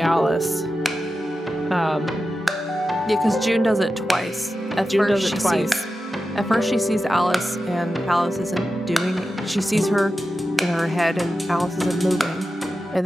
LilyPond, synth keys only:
\new Staff \with { instrumentName = "Synth keys" } { \time 4/4 \key e \minor \tempo 4 = 74 << { r2. d''16 fis''16 a''8 | r1 | r1 | r1 | } \\ { <e d' fis' g' a'>1 | <a g' b' c''>1 | <a g' b' d''>1 | <e d' fis' g'>1 | } >> }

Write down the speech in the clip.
alice um yeah because june does it twice at june first does it she twice. sees, at first she sees alice and alice isn't doing it. She sees her in her head and alice isn't moving. And